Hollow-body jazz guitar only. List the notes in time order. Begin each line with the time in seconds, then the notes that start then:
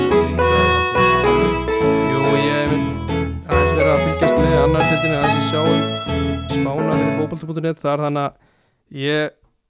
Already playing: F#4
0.11 G#4
0.39 B4
0.95 B4
1.24 G#4
1.68 A4
3.52 B4
3.80 C#5
4.23 E5
4.80 G#5
5.24 A5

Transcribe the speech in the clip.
kringu að því haldi samlega því? Jú, ég mitt aðeins verið að fylgjast með annar dildinni aðeins að sjáum spána fyrir fókbalta.net þar þannig að ég